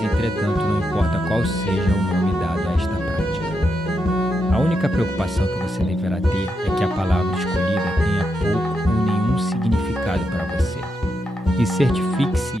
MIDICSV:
0, 0, Header, 1, 6, 480
1, 0, Start_track
1, 0, Tempo, 436047
1, 131, Time_signature, 2, 2, 24, 8
1, 13847, End_track
2, 0, Start_track
2, 0, Title_t, "Fiddle"
2, 0, Program_c, 0, 110
2, 0, Note_on_c, 0, 70, 78
2, 134, Note_on_c, 0, 71, 77
2, 150, Note_off_c, 0, 70, 0
2, 398, Note_on_c, 0, 68, 76
2, 414, Note_off_c, 0, 71, 0
2, 498, Note_off_c, 0, 68, 0
2, 505, Note_on_c, 0, 66, 73
2, 607, Note_off_c, 0, 66, 0
2, 617, Note_on_c, 0, 66, 80
2, 879, Note_on_c, 0, 68, 82
2, 896, Note_off_c, 0, 66, 0
2, 984, Note_off_c, 0, 68, 0
2, 990, Note_on_c, 0, 66, 66
2, 1099, Note_on_c, 0, 64, 66
2, 1115, Note_off_c, 0, 66, 0
2, 1355, Note_on_c, 0, 73, 81
2, 1371, Note_off_c, 0, 64, 0
2, 1578, Note_on_c, 0, 71, 100
2, 1595, Note_off_c, 0, 73, 0
2, 1840, Note_on_c, 0, 70, 81
2, 1857, Note_off_c, 0, 71, 0
2, 1943, Note_on_c, 0, 68, 61
2, 1960, Note_off_c, 0, 70, 0
2, 2048, Note_on_c, 0, 70, 73
2, 2064, Note_off_c, 0, 68, 0
2, 2320, Note_on_c, 0, 68, 75
2, 2336, Note_off_c, 0, 70, 0
2, 2433, Note_on_c, 0, 66, 73
2, 2449, Note_off_c, 0, 68, 0
2, 2539, Note_off_c, 0, 66, 0
2, 2546, Note_on_c, 0, 66, 80
2, 2663, Note_off_c, 0, 66, 0
2, 2811, Note_on_c, 0, 68, 70
2, 2919, Note_on_c, 0, 66, 66
2, 2936, Note_off_c, 0, 68, 0
2, 3036, Note_on_c, 0, 64, 69
2, 3053, Note_off_c, 0, 66, 0
2, 3290, Note_on_c, 0, 73, 85
2, 3306, Note_off_c, 0, 64, 0
2, 3506, Note_on_c, 0, 71, 100
2, 3522, Note_off_c, 0, 73, 0
2, 3758, Note_off_c, 0, 71, 0
2, 3764, Note_on_c, 0, 70, 82
2, 3867, Note_off_c, 0, 70, 0
2, 3882, Note_on_c, 0, 68, 62
2, 3996, Note_on_c, 0, 71, 80
2, 4012, Note_off_c, 0, 68, 0
2, 4247, Note_on_c, 0, 68, 69
2, 4263, Note_off_c, 0, 71, 0
2, 4371, Note_on_c, 0, 66, 70
2, 4387, Note_off_c, 0, 68, 0
2, 4471, Note_off_c, 0, 66, 0
2, 4478, Note_on_c, 0, 66, 80
2, 4817, Note_off_c, 0, 66, 0
2, 4850, Note_on_c, 0, 66, 53
2, 4961, Note_on_c, 0, 64, 73
2, 4977, Note_off_c, 0, 66, 0
2, 5219, Note_on_c, 0, 73, 76
2, 5236, Note_off_c, 0, 64, 0
2, 5433, Note_off_c, 0, 73, 0
2, 5438, Note_on_c, 0, 71, 88
2, 5879, Note_off_c, 0, 71, 0
2, 5911, Note_on_c, 0, 71, 68
2, 6356, Note_off_c, 0, 71, 0
2, 6872, Note_on_c, 0, 71, 78
2, 7214, Note_off_c, 0, 71, 0
2, 7234, Note_on_c, 0, 68, 74
2, 7343, Note_on_c, 0, 66, 90
2, 7359, Note_off_c, 0, 68, 0
2, 7602, Note_on_c, 0, 63, 73
2, 7618, Note_off_c, 0, 66, 0
2, 7714, Note_off_c, 0, 63, 0
2, 7725, Note_on_c, 0, 64, 68
2, 7834, Note_on_c, 0, 66, 83
2, 7851, Note_off_c, 0, 64, 0
2, 8091, Note_off_c, 0, 66, 0
2, 8102, Note_on_c, 0, 68, 79
2, 8185, Note_off_c, 0, 68, 0
2, 8185, Note_on_c, 0, 68, 61
2, 8204, Note_on_c, 0, 70, 91
2, 8220, Note_off_c, 0, 68, 0
2, 8319, Note_on_c, 0, 73, 99
2, 8335, Note_off_c, 0, 70, 0
2, 8565, Note_off_c, 0, 73, 0
2, 8571, Note_on_c, 0, 70, 77
2, 8793, Note_on_c, 0, 68, 78
2, 8809, Note_off_c, 0, 70, 0
2, 9043, Note_on_c, 0, 71, 75
2, 9059, Note_off_c, 0, 68, 0
2, 9261, Note_on_c, 0, 68, 88
2, 9278, Note_off_c, 0, 71, 0
2, 9391, Note_on_c, 0, 66, 76
2, 9407, Note_off_c, 0, 68, 0
2, 9627, Note_off_c, 0, 66, 0
2, 9634, Note_on_c, 0, 68, 64
2, 9729, Note_off_c, 0, 68, 0
2, 9735, Note_on_c, 0, 66, 66
2, 10434, Note_off_c, 0, 66, 0
2, 10702, Note_on_c, 0, 70, 73
2, 10960, Note_on_c, 0, 73, 82
2, 10977, Note_off_c, 0, 70, 0
2, 11065, Note_on_c, 0, 71, 81
2, 11082, Note_off_c, 0, 73, 0
2, 11175, Note_on_c, 0, 70, 76
2, 11191, Note_off_c, 0, 71, 0
2, 11306, Note_off_c, 0, 70, 0
2, 11314, Note_on_c, 0, 73, 78
2, 11534, Note_off_c, 0, 73, 0
2, 11546, Note_on_c, 0, 73, 66
2, 11660, Note_on_c, 0, 71, 74
2, 11676, Note_off_c, 0, 73, 0
2, 12397, Note_off_c, 0, 71, 0
2, 12617, Note_on_c, 0, 70, 65
2, 12857, Note_off_c, 0, 70, 0
2, 12877, Note_on_c, 0, 70, 71
2, 12984, Note_on_c, 0, 68, 68
2, 13001, Note_off_c, 0, 70, 0
2, 13090, Note_on_c, 0, 66, 80
2, 13106, Note_off_c, 0, 68, 0
2, 13352, Note_on_c, 0, 64, 82
2, 13369, Note_off_c, 0, 66, 0
2, 13451, Note_off_c, 0, 64, 0
2, 13458, Note_on_c, 0, 66, 74
2, 13561, Note_off_c, 0, 66, 0
2, 13572, Note_on_c, 0, 71, 80
2, 13847, Note_off_c, 0, 71, 0
2, 13847, End_track
3, 0, Start_track
3, 0, Title_t, "Melodica"
3, 0, Program_c, 1, 22
3, 35, Note_on_c, 1, 68, 75
3, 141, Note_off_c, 1, 68, 0
3, 148, Note_on_c, 1, 71, 101
3, 405, Note_on_c, 1, 68, 86
3, 409, Note_off_c, 1, 71, 0
3, 502, Note_off_c, 1, 68, 0
3, 517, Note_on_c, 1, 66, 85
3, 603, Note_off_c, 1, 66, 0
3, 620, Note_on_c, 1, 66, 105
3, 861, Note_off_c, 1, 66, 0
3, 893, Note_on_c, 1, 68, 84
3, 998, Note_off_c, 1, 68, 0
3, 1007, Note_on_c, 1, 66, 84
3, 1106, Note_on_c, 1, 64, 96
3, 1109, Note_off_c, 1, 66, 0
3, 1368, Note_on_c, 1, 73, 91
3, 1371, Note_off_c, 1, 64, 0
3, 1578, Note_on_c, 1, 71, 96
3, 1590, Note_off_c, 1, 73, 0
3, 1821, Note_off_c, 1, 71, 0
3, 1848, Note_on_c, 1, 70, 89
3, 1952, Note_on_c, 1, 68, 81
3, 1957, Note_off_c, 1, 70, 0
3, 2064, Note_off_c, 1, 68, 0
3, 2065, Note_on_c, 1, 70, 100
3, 2332, Note_off_c, 1, 70, 0
3, 2339, Note_on_c, 1, 68, 79
3, 2443, Note_off_c, 1, 68, 0
3, 2449, Note_on_c, 1, 66, 81
3, 2547, Note_off_c, 1, 66, 0
3, 2564, Note_on_c, 1, 66, 94
3, 2815, Note_on_c, 1, 68, 88
3, 2822, Note_off_c, 1, 66, 0
3, 2922, Note_off_c, 1, 68, 0
3, 2925, Note_on_c, 1, 66, 73
3, 3032, Note_off_c, 1, 66, 0
3, 3037, Note_on_c, 1, 64, 80
3, 3274, Note_off_c, 1, 64, 0
3, 3298, Note_on_c, 1, 73, 82
3, 3496, Note_off_c, 1, 73, 0
3, 3516, Note_on_c, 1, 71, 100
3, 3780, Note_off_c, 1, 71, 0
3, 3780, Note_on_c, 1, 70, 75
3, 3886, Note_off_c, 1, 70, 0
3, 3888, Note_on_c, 1, 68, 67
3, 3994, Note_on_c, 1, 71, 96
3, 3995, Note_off_c, 1, 68, 0
3, 4259, Note_off_c, 1, 71, 0
3, 4260, Note_on_c, 1, 68, 84
3, 4366, Note_off_c, 1, 68, 0
3, 4370, Note_on_c, 1, 66, 78
3, 4462, Note_off_c, 1, 66, 0
3, 4479, Note_on_c, 1, 66, 100
3, 4738, Note_on_c, 1, 68, 75
3, 4741, Note_off_c, 1, 66, 0
3, 4846, Note_off_c, 1, 68, 0
3, 4854, Note_on_c, 1, 66, 68
3, 4958, Note_off_c, 1, 66, 0
3, 4964, Note_on_c, 1, 64, 91
3, 5224, Note_off_c, 1, 64, 0
3, 5227, Note_on_c, 1, 73, 78
3, 5434, Note_on_c, 1, 71, 102
3, 5443, Note_off_c, 1, 73, 0
3, 5674, Note_off_c, 1, 71, 0
3, 5705, Note_on_c, 1, 70, 76
3, 5909, Note_on_c, 1, 71, 82
3, 5922, Note_off_c, 1, 70, 0
3, 6355, Note_off_c, 1, 71, 0
3, 6870, Note_on_c, 1, 71, 102
3, 7118, Note_off_c, 1, 71, 0
3, 7135, Note_on_c, 1, 71, 81
3, 7243, Note_on_c, 1, 68, 77
3, 7244, Note_off_c, 1, 71, 0
3, 7342, Note_off_c, 1, 68, 0
3, 7362, Note_on_c, 1, 66, 94
3, 7614, Note_on_c, 1, 63, 81
3, 7623, Note_off_c, 1, 66, 0
3, 7724, Note_off_c, 1, 63, 0
3, 7739, Note_on_c, 1, 64, 80
3, 7831, Note_off_c, 1, 64, 0
3, 7842, Note_on_c, 1, 66, 94
3, 8099, Note_on_c, 1, 68, 87
3, 8102, Note_off_c, 1, 66, 0
3, 8205, Note_off_c, 1, 68, 0
3, 8215, Note_on_c, 1, 70, 93
3, 8318, Note_off_c, 1, 70, 0
3, 8318, Note_on_c, 1, 73, 98
3, 8801, Note_on_c, 1, 68, 105
3, 8805, Note_off_c, 1, 73, 0
3, 9061, Note_off_c, 1, 68, 0
3, 9061, Note_on_c, 1, 71, 96
3, 9155, Note_off_c, 1, 71, 0
3, 9174, Note_on_c, 1, 70, 94
3, 9277, Note_off_c, 1, 70, 0
3, 9281, Note_on_c, 1, 68, 96
3, 9394, Note_off_c, 1, 68, 0
3, 9400, Note_on_c, 1, 66, 84
3, 9620, Note_off_c, 1, 66, 0
3, 9640, Note_on_c, 1, 68, 77
3, 9739, Note_off_c, 1, 68, 0
3, 9754, Note_on_c, 1, 66, 89
3, 10443, Note_off_c, 1, 66, 0
3, 10698, Note_on_c, 1, 70, 90
3, 10958, Note_on_c, 1, 73, 91
3, 10966, Note_off_c, 1, 70, 0
3, 11072, Note_off_c, 1, 73, 0
3, 11072, Note_on_c, 1, 71, 92
3, 11183, Note_off_c, 1, 71, 0
3, 11185, Note_on_c, 1, 70, 94
3, 11311, Note_on_c, 1, 73, 79
3, 11316, Note_off_c, 1, 70, 0
3, 11538, Note_off_c, 1, 73, 0
3, 11555, Note_on_c, 1, 73, 87
3, 11662, Note_on_c, 1, 71, 85
3, 11663, Note_off_c, 1, 73, 0
3, 12353, Note_off_c, 1, 71, 0
3, 12614, Note_on_c, 1, 70, 86
3, 12860, Note_off_c, 1, 70, 0
3, 12876, Note_on_c, 1, 70, 86
3, 12987, Note_off_c, 1, 70, 0
3, 12987, Note_on_c, 1, 68, 78
3, 13091, Note_on_c, 1, 66, 84
3, 13097, Note_off_c, 1, 68, 0
3, 13333, Note_off_c, 1, 66, 0
3, 13359, Note_on_c, 1, 64, 77
3, 13459, Note_on_c, 1, 66, 78
3, 13468, Note_off_c, 1, 64, 0
3, 13509, Note_off_c, 1, 66, 0
3, 13574, Note_on_c, 1, 71, 92
3, 13847, Note_off_c, 1, 71, 0
3, 13847, End_track
4, 0, Start_track
4, 0, Title_t, "Grand piano"
4, 0, Program_c, 2, 0
4, 0, Note_on_c, 2, 44, 66
4, 114, Note_off_c, 2, 44, 0
4, 130, Note_on_c, 2, 44, 70
4, 387, Note_on_c, 2, 56, 38
4, 393, Note_on_c, 2, 59, 41
4, 395, Note_on_c, 2, 63, 46
4, 599, Note_off_c, 2, 44, 0
4, 606, Note_on_c, 2, 39, 66
4, 775, Note_off_c, 2, 56, 0
4, 779, Note_off_c, 2, 59, 0
4, 780, Note_off_c, 2, 63, 0
4, 863, Note_on_c, 2, 56, 43
4, 870, Note_on_c, 2, 59, 37
4, 874, Note_on_c, 2, 63, 53
4, 1044, Note_off_c, 2, 56, 0
4, 1048, Note_off_c, 2, 59, 0
4, 1051, Note_off_c, 2, 63, 0
4, 1078, Note_off_c, 2, 39, 0
4, 1097, Note_on_c, 2, 40, 72
4, 1355, Note_on_c, 2, 56, 42
4, 1361, Note_on_c, 2, 59, 45
4, 1364, Note_on_c, 2, 64, 50
4, 1564, Note_off_c, 2, 40, 0
4, 1580, Note_on_c, 2, 35, 69
4, 1742, Note_off_c, 2, 56, 0
4, 1745, Note_off_c, 2, 59, 0
4, 1747, Note_off_c, 2, 64, 0
4, 1835, Note_on_c, 2, 56, 46
4, 1836, Note_on_c, 2, 59, 39
4, 1845, Note_on_c, 2, 64, 49
4, 2013, Note_off_c, 2, 56, 0
4, 2013, Note_off_c, 2, 59, 0
4, 2019, Note_off_c, 2, 64, 0
4, 2046, Note_off_c, 2, 35, 0
4, 2056, Note_on_c, 2, 42, 76
4, 2314, Note_on_c, 2, 54, 41
4, 2319, Note_on_c, 2, 58, 36
4, 2324, Note_on_c, 2, 61, 47
4, 2525, Note_off_c, 2, 42, 0
4, 2535, Note_on_c, 2, 37, 56
4, 2702, Note_off_c, 2, 54, 0
4, 2705, Note_off_c, 2, 58, 0
4, 2708, Note_off_c, 2, 61, 0
4, 2792, Note_on_c, 2, 54, 41
4, 2800, Note_on_c, 2, 58, 34
4, 2800, Note_on_c, 2, 61, 49
4, 2972, Note_off_c, 2, 54, 0
4, 2977, Note_off_c, 2, 58, 0
4, 2977, Note_off_c, 2, 61, 0
4, 3000, Note_off_c, 2, 37, 0
4, 3017, Note_on_c, 2, 37, 64
4, 3273, Note_on_c, 2, 52, 44
4, 3276, Note_on_c, 2, 56, 34
4, 3284, Note_on_c, 2, 61, 49
4, 3487, Note_off_c, 2, 37, 0
4, 3492, Note_on_c, 2, 32, 63
4, 3662, Note_off_c, 2, 52, 0
4, 3664, Note_off_c, 2, 56, 0
4, 3669, Note_off_c, 2, 61, 0
4, 3749, Note_on_c, 2, 52, 43
4, 3754, Note_on_c, 2, 56, 42
4, 3759, Note_on_c, 2, 61, 55
4, 3931, Note_off_c, 2, 52, 0
4, 3935, Note_off_c, 2, 56, 0
4, 3937, Note_off_c, 2, 61, 0
4, 3965, Note_off_c, 2, 32, 0
4, 3981, Note_on_c, 2, 40, 67
4, 4244, Note_on_c, 2, 54, 39
4, 4249, Note_on_c, 2, 56, 37
4, 4253, Note_on_c, 2, 64, 47
4, 4450, Note_off_c, 2, 40, 0
4, 4460, Note_on_c, 2, 35, 68
4, 4629, Note_off_c, 2, 54, 0
4, 4633, Note_off_c, 2, 56, 0
4, 4635, Note_off_c, 2, 64, 0
4, 4715, Note_on_c, 2, 54, 48
4, 4721, Note_on_c, 2, 56, 36
4, 4727, Note_on_c, 2, 64, 51
4, 4895, Note_off_c, 2, 54, 0
4, 4899, Note_off_c, 2, 56, 0
4, 4903, Note_off_c, 2, 64, 0
4, 4929, Note_off_c, 2, 35, 0
4, 4940, Note_on_c, 2, 42, 68
4, 5196, Note_on_c, 2, 54, 40
4, 5200, Note_on_c, 2, 58, 38
4, 5210, Note_on_c, 2, 64, 46
4, 5409, Note_off_c, 2, 42, 0
4, 5421, Note_on_c, 2, 37, 60
4, 5585, Note_off_c, 2, 54, 0
4, 5588, Note_off_c, 2, 58, 0
4, 5593, Note_off_c, 2, 64, 0
4, 5677, Note_on_c, 2, 54, 49
4, 5679, Note_on_c, 2, 58, 41
4, 5683, Note_on_c, 2, 64, 47
4, 5857, Note_off_c, 2, 54, 0
4, 5858, Note_off_c, 2, 58, 0
4, 5861, Note_off_c, 2, 64, 0
4, 5890, Note_off_c, 2, 37, 0
4, 5899, Note_on_c, 2, 47, 73
4, 6153, Note_on_c, 2, 54, 41
4, 6158, Note_on_c, 2, 59, 38
4, 6164, Note_on_c, 2, 63, 46
4, 6369, Note_off_c, 2, 47, 0
4, 6385, Note_on_c, 2, 42, 61
4, 6543, Note_off_c, 2, 54, 0
4, 6546, Note_off_c, 2, 59, 0
4, 6550, Note_off_c, 2, 63, 0
4, 6643, Note_on_c, 2, 54, 42
4, 6647, Note_on_c, 2, 59, 38
4, 6648, Note_on_c, 2, 63, 49
4, 6821, Note_off_c, 2, 54, 0
4, 6823, Note_off_c, 2, 59, 0
4, 6823, Note_off_c, 2, 63, 0
4, 6851, Note_off_c, 2, 42, 0
4, 6859, Note_on_c, 2, 47, 70
4, 7335, Note_on_c, 2, 54, 41
4, 7340, Note_on_c, 2, 59, 43
4, 7343, Note_on_c, 2, 63, 44
4, 7793, Note_off_c, 2, 47, 0
4, 7806, Note_off_c, 2, 54, 0
4, 7808, Note_off_c, 2, 59, 0
4, 7810, Note_off_c, 2, 63, 0
4, 7819, Note_on_c, 2, 42, 68
4, 8293, Note_on_c, 2, 54, 44
4, 8299, Note_on_c, 2, 58, 44
4, 8304, Note_on_c, 2, 61, 58
4, 8752, Note_off_c, 2, 42, 0
4, 8764, Note_off_c, 2, 54, 0
4, 8767, Note_off_c, 2, 58, 0
4, 8770, Note_off_c, 2, 61, 0
4, 8780, Note_on_c, 2, 40, 72
4, 9256, Note_on_c, 2, 52, 47
4, 9260, Note_on_c, 2, 56, 46
4, 9265, Note_on_c, 2, 59, 50
4, 9711, Note_off_c, 2, 40, 0
4, 9724, Note_off_c, 2, 52, 0
4, 9726, Note_off_c, 2, 56, 0
4, 9729, Note_off_c, 2, 59, 0
4, 9739, Note_on_c, 2, 42, 69
4, 10215, Note_on_c, 2, 54, 49
4, 10221, Note_on_c, 2, 58, 40
4, 10225, Note_on_c, 2, 61, 45
4, 10669, Note_off_c, 2, 42, 0
4, 10682, Note_off_c, 2, 54, 0
4, 10685, Note_off_c, 2, 58, 0
4, 10687, Note_off_c, 2, 61, 0
4, 10695, Note_on_c, 2, 37, 73
4, 11166, Note_on_c, 2, 54, 44
4, 11175, Note_on_c, 2, 58, 42
4, 11178, Note_on_c, 2, 61, 45
4, 11626, Note_off_c, 2, 37, 0
4, 11636, Note_off_c, 2, 54, 0
4, 11641, Note_off_c, 2, 58, 0
4, 11642, Note_off_c, 2, 61, 0
4, 11656, Note_on_c, 2, 47, 71
4, 12128, Note_on_c, 2, 54, 43
4, 12131, Note_on_c, 2, 59, 41
4, 12135, Note_on_c, 2, 63, 43
4, 12585, Note_off_c, 2, 47, 0
4, 12596, Note_off_c, 2, 54, 0
4, 12597, Note_off_c, 2, 59, 0
4, 12599, Note_off_c, 2, 63, 0
4, 12611, Note_on_c, 2, 42, 75
4, 13093, Note_on_c, 2, 54, 49
4, 13098, Note_on_c, 2, 58, 42
4, 13099, Note_on_c, 2, 64, 43
4, 13541, Note_off_c, 2, 42, 0
4, 13557, Note_off_c, 2, 54, 0
4, 13559, Note_off_c, 2, 58, 0
4, 13560, Note_off_c, 2, 64, 0
4, 13568, Note_on_c, 2, 47, 72
4, 13847, Note_off_c, 2, 47, 0
4, 13847, End_track
5, 0, Start_track
5, 0, Title_t, "Harmonium"
5, 0, Program_c, 3, 20
5, 0, Note_on_c, 3, 47, 72
5, 0, Note_on_c, 3, 54, 67
5, 3003, Note_off_c, 3, 54, 0
5, 3013, Note_off_c, 3, 47, 0
5, 3020, Note_on_c, 3, 54, 61
5, 3029, Note_on_c, 3, 47, 63
5, 6918, Note_off_c, 3, 54, 0
5, 6922, Note_off_c, 3, 47, 0
5, 13847, End_track
6, 0, Start_track
6, 0, Title_t, "Bodhran"
6, 139, Note_on_c, 9, 64, 68
6, 249, Note_off_c, 9, 64, 0
6, 612, Note_on_c, 9, 64, 81
6, 722, Note_off_c, 9, 64, 0
6, 1103, Note_on_c, 9, 64, 84
6, 1213, Note_off_c, 9, 64, 0
6, 1586, Note_on_c, 9, 64, 63
6, 1696, Note_off_c, 9, 64, 0
6, 2065, Note_on_c, 9, 64, 72
6, 2175, Note_off_c, 9, 64, 0
6, 2325, Note_on_c, 9, 64, 50
6, 2435, Note_off_c, 9, 64, 0
6, 2548, Note_on_c, 9, 64, 62
6, 2658, Note_off_c, 9, 64, 0
6, 3028, Note_on_c, 9, 64, 78
6, 3138, Note_off_c, 9, 64, 0
6, 3508, Note_on_c, 9, 64, 75
6, 3619, Note_off_c, 9, 64, 0
6, 3989, Note_on_c, 9, 64, 85
6, 4099, Note_off_c, 9, 64, 0
6, 4466, Note_on_c, 9, 64, 69
6, 4576, Note_off_c, 9, 64, 0
6, 4951, Note_on_c, 9, 64, 86
6, 5061, Note_off_c, 9, 64, 0
6, 5433, Note_on_c, 9, 64, 73
6, 5543, Note_off_c, 9, 64, 0
6, 5907, Note_on_c, 9, 64, 63
6, 6017, Note_off_c, 9, 64, 0
6, 6174, Note_on_c, 9, 64, 54
6, 6284, Note_off_c, 9, 64, 0
6, 6391, Note_on_c, 9, 64, 80
6, 6501, Note_off_c, 9, 64, 0
6, 6870, Note_on_c, 9, 64, 90
6, 6980, Note_off_c, 9, 64, 0
6, 7135, Note_on_c, 9, 64, 58
6, 7245, Note_off_c, 9, 64, 0
6, 7346, Note_on_c, 9, 64, 80
6, 7456, Note_off_c, 9, 64, 0
6, 7605, Note_on_c, 9, 64, 51
6, 7713, Note_off_c, 9, 64, 0
6, 7713, Note_on_c, 9, 64, 53
6, 7814, Note_off_c, 9, 64, 0
6, 7814, Note_on_c, 9, 64, 77
6, 7924, Note_off_c, 9, 64, 0
6, 8073, Note_on_c, 9, 64, 57
6, 8183, Note_off_c, 9, 64, 0
6, 8299, Note_on_c, 9, 64, 76
6, 8409, Note_off_c, 9, 64, 0
6, 8555, Note_on_c, 9, 64, 67
6, 8664, Note_off_c, 9, 64, 0
6, 8664, Note_on_c, 9, 64, 67
6, 8774, Note_off_c, 9, 64, 0
6, 8774, Note_on_c, 9, 64, 96
6, 8884, Note_off_c, 9, 64, 0
6, 9034, Note_on_c, 9, 64, 73
6, 9144, Note_off_c, 9, 64, 0
6, 9257, Note_on_c, 9, 64, 79
6, 9367, Note_off_c, 9, 64, 0
6, 9523, Note_on_c, 9, 64, 55
6, 9630, Note_off_c, 9, 64, 0
6, 9630, Note_on_c, 9, 64, 49
6, 9740, Note_off_c, 9, 64, 0
6, 9741, Note_on_c, 9, 64, 68
6, 9851, Note_off_c, 9, 64, 0
6, 10002, Note_on_c, 9, 64, 57
6, 10112, Note_off_c, 9, 64, 0
6, 10223, Note_on_c, 9, 64, 66
6, 10334, Note_off_c, 9, 64, 0
6, 10481, Note_on_c, 9, 64, 52
6, 10587, Note_off_c, 9, 64, 0
6, 10587, Note_on_c, 9, 64, 52
6, 10697, Note_off_c, 9, 64, 0
6, 10700, Note_on_c, 9, 64, 67
6, 10810, Note_off_c, 9, 64, 0
6, 10966, Note_on_c, 9, 64, 51
6, 11077, Note_off_c, 9, 64, 0
6, 11185, Note_on_c, 9, 64, 77
6, 11295, Note_off_c, 9, 64, 0
6, 11445, Note_on_c, 9, 64, 52
6, 11552, Note_off_c, 9, 64, 0
6, 11552, Note_on_c, 9, 64, 53
6, 11659, Note_off_c, 9, 64, 0
6, 11659, Note_on_c, 9, 64, 79
6, 11769, Note_off_c, 9, 64, 0
6, 11921, Note_on_c, 9, 64, 60
6, 12032, Note_off_c, 9, 64, 0
6, 12139, Note_on_c, 9, 64, 81
6, 12249, Note_off_c, 9, 64, 0
6, 12399, Note_on_c, 9, 64, 58
6, 12509, Note_off_c, 9, 64, 0
6, 12513, Note_on_c, 9, 64, 58
6, 12619, Note_off_c, 9, 64, 0
6, 12619, Note_on_c, 9, 64, 71
6, 12729, Note_off_c, 9, 64, 0
6, 12877, Note_on_c, 9, 64, 51
6, 12987, Note_off_c, 9, 64, 0
6, 13095, Note_on_c, 9, 64, 70
6, 13206, Note_off_c, 9, 64, 0
6, 13358, Note_on_c, 9, 64, 55
6, 13468, Note_off_c, 9, 64, 0
6, 13468, Note_on_c, 9, 64, 47
6, 13578, Note_off_c, 9, 64, 0
6, 13581, Note_on_c, 9, 64, 63
6, 13691, Note_off_c, 9, 64, 0
6, 13847, End_track
0, 0, End_of_file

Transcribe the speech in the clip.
entretanto, não importa qual seja o nome dado a esta prática. A única preocupação que você deverá ter é que a palavra escolhida tenha pouco ou nenhum significado para você e certifique-se